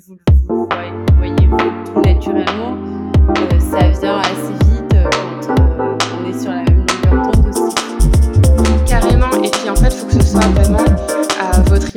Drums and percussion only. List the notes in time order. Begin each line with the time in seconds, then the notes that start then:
0.27 kick
0.72 clap
1.08 kick
1.38 kick
1.60 clap
2.04 kick
2.48 clap
3.14 kick
3.36 clap
3.50 kick
3.80 kick
4.25 clap
4.61 kick
4.91 kick
5.13 clap
5.57 kick
6.01 clap
6.67 kick
6.89 clap
7.03 kick
7.33 kick, cabasa
7.55 cabasa
7.70 cabasa
7.77 clap, cabasa
8.00 cabasa
8.14 kick, cabasa
8.22 cabasa
8.44 kick, cabasa
8.58 cabasa
8.66 clap, cabasa
8.88 cabasa
9.02 cabasa
9.10 kick, cabasa
9.32 cabasa
9.46 cabasa
9.54 clap, cabasa
9.76 cabasa
9.90 cabasa
9.99 cabasa
10.20 kick, cabasa
10.35 cabasa
10.42 clap, cabasa
10.56 kick
10.64 cabasa
10.78 cabasa
10.86 kick, cabasa
11.09 cabasa
11.23 cabasa
11.30 clap, cabasa
11.53 cabasa
11.67 kick, cabasa
11.75 cabasa